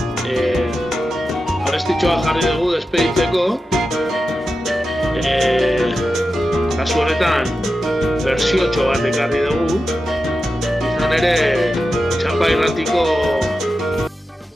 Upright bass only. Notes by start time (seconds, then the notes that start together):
0.00 A#2
0.36 F2
0.55 D#2
1.48 F#2
2.04 A#1
2.42 A#1
2.97 A#1
3.16 A#1
3.72 A#1
4.47 D#2
5.03 A#1
5.96 F2
6.52 D#2
7.45 A#1
8.01 A#1
8.94 A#2
9.32 F2
9.50 D#2
10.43 A#1
10.99 A#1
11.92 F2
12.48 D#2
13.42 F#2
13.98 A#1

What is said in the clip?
E, abestitxoa jarri dugu despeditzeko. E, kasu honetan, bersiotxo bat ekarri dugu. Izan ere, txapa irratiko